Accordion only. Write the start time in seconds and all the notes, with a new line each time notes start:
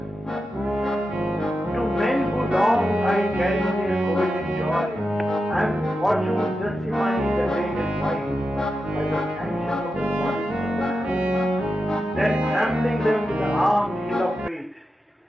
0.24 F3 G#3 C#4
0.80 F3 G#3 C#4
1.37 F3 G#3 C#4
1.93 F3 G#3 C#4
2.48 F3 G#3 C#4
3.02 F#3 G#3 C#4
3.57 F#3 G#3 C#4
4.12 F#3 G#3 C#4
4.68 F#3 G#3 C#4
5.25 D#3 G#3 C4
5.80 D#3 G#3 C4
6.34 D#3 G#3 C4
6.89 D#3 G#3 C4
7.44 F3 G#3 C#4
7.99 F3 G#3 C#4
8.54 F3 G#3 C#4
9.09 F3 G#3 C#4
9.64 F3 A#3 C#4
10.20 F3 A#3 C#4
10.77 F#3 A#3 C#4
11.31 F#3 A#3 C#4
11.86 G#3 C4 D#4
12.40 G#3 C4 D#4
12.96 F#3 A#3 D#4
13.51 F#3 A#3 D#4
14.07 F3 A#3 C#4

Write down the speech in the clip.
To men who long I carry their coveted joy, and fortune justifying the great and wise by the sanction of the plaudits of the crowd, then trampling them with the armed heel of fate.